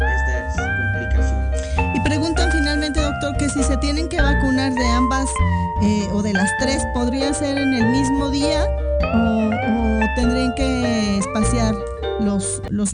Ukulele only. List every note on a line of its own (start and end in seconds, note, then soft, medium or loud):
0.00 0.33 C4 medium
0.00 0.33 G4 medium
0.00 0.34 A#4 medium
0.00 0.32 D#5 medium
0.33 0.56 C4 soft
0.33 0.57 A#4 medium
0.33 0.56 D#5 medium
0.57 0.94 C4 medium
0.57 0.94 G4 medium
0.57 0.93 A#4 medium
0.57 0.92 D#5 medium
0.94 1.15 C4 soft
0.94 1.16 A#4 medium
0.94 1.17 D#5 medium
1.16 1.53 C4 medium
1.16 1.53 G4 medium
1.16 1.52 A#4 medium
1.16 1.51 D#5 medium
1.52 1.77 C4 soft
1.52 1.76 A#4 medium
1.52 1.76 D#5 medium
1.77 2.15 C4 medium
1.77 2.14 G4 medium
1.77 2.13 A#4 medium
1.77 2.12 D#5 medium
2.14 2.36 C4 soft
2.14 2.36 A#4 soft
2.14 2.36 D#5 medium
2.36 2.74 C4 medium
2.36 2.74 G4 medium
2.36 2.75 A#4 medium
2.36 2.73 D#5 medium
2.74 2.96 C4 soft
2.74 2.96 A#4 soft
2.74 2.97 D#5 soft
2.96 3.34 C4 medium
2.96 3.34 G4 medium
2.96 3.33 A#4 medium
2.96 3.32 D#5 medium
3.33 3.56 C4 soft
3.33 3.56 A#4 soft
3.33 3.57 D#5 soft
3.56 3.95 C4 medium
3.56 3.94 G4 medium
3.56 3.95 A#4 medium
3.56 3.94 D#5 medium
3.95 4.19 C4 soft
3.95 4.19 A#4 medium
3.95 4.18 D#5 medium
4.19 4.55 F4 medium
4.19 4.54 A4 medium
4.19 4.54 D5 medium
4.55 4.79 F4 soft
4.55 4.78 A4 medium
4.55 4.78 D5 medium
4.79 5.16 F4 medium
4.79 5.16 A4 medium
4.79 5.15 D5 medium
5.16 5.39 F4 soft
5.16 5.40 A4 soft
5.16 5.39 D5 soft
5.40 5.77 F4 medium
5.40 5.75 D5 medium
5.76 5.98 F4 soft
5.76 5.99 D5 soft
5.99 6.36 F4 medium
5.99 6.35 D5 medium
6.36 6.60 F4 soft
6.36 6.60 A4 medium
6.36 6.60 D5 medium
6.60 6.97 D#4 medium
6.60 6.97 G4 medium
6.60 6.98 A#4 medium
6.60 6.97 D5 medium
6.98 7.20 D#4 soft
6.98 7.19 A#4 medium
6.98 7.20 D5 medium
7.20 7.58 D#4 medium
7.20 7.57 G4 medium
7.20 7.57 A#4 loud
7.20 7.56 D5 loud
7.57 7.80 D#4 soft
7.57 7.80 A#4 soft
7.57 7.80 D5 medium
7.80 8.18 D#4 medium
7.80 8.17 G4 medium
7.80 8.18 A#4 medium
7.80 8.17 D5 medium
8.18 8.40 D#4 soft
8.18 8.41 A#4 soft
8.18 8.41 D5 medium
8.41 8.78 D#4 medium
8.41 8.78 G4 medium
8.41 8.77 A#4 medium
8.41 8.76 D5 loud
8.78 9.02 D#4 medium
8.78 9.01 A#4 medium
8.78 9.01 D5 medium
9.02 9.39 C4 medium
9.02 9.39 G4 medium
9.02 9.39 A4 medium
9.02 9.38 D#5 medium
9.39 9.61 C4 soft
9.39 9.61 A4 medium
9.39 9.61 D#5 medium
9.62 9.99 C4 medium
9.62 9.99 G4 medium
9.62 9.99 A4 medium
9.62 9.97 D#5 medium
9.98 10.21 C4 soft
9.98 10.21 A4 soft
9.98 10.21 D#5 medium
10.21 10.59 C4 medium
10.21 10.59 G4 medium
10.21 10.59 A4 medium
10.21 10.58 D#5 medium
10.59 10.81 C4 soft
10.59 10.81 A4 soft
10.59 10.81 D#5 medium
10.82 11.19 C4 medium
10.82 11.19 G4 medium
10.82 11.19 A4 medium
10.82 11.20 D#5 medium
11.21 11.41 C4 soft
11.21 11.42 A4 medium
11.41 11.79 F4 medium
11.41 11.79 G4 medium
11.41 11.79 A#4 medium
11.41 11.78 D5 medium
11.80 12.01 F4 soft
11.80 12.02 A#4 soft
11.80 12.02 D5 soft
12.02 12.40 F4 loud
12.02 12.40 G4 medium
12.02 12.40 A#4 medium
12.02 12.40 D5 loud
12.41 12.63 F4 soft
12.41 12.64 A#4 soft
12.41 12.64 D5 medium
12.63 12.68 F4 medium
12.63 12.68 G4 medium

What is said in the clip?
estas complicaciones. Y preguntan finalmente, doctor, que si se tienen que vacunar de ambas eh, o de las tres, ¿podría ser en el mismo día o, tendrían que espaciar los, los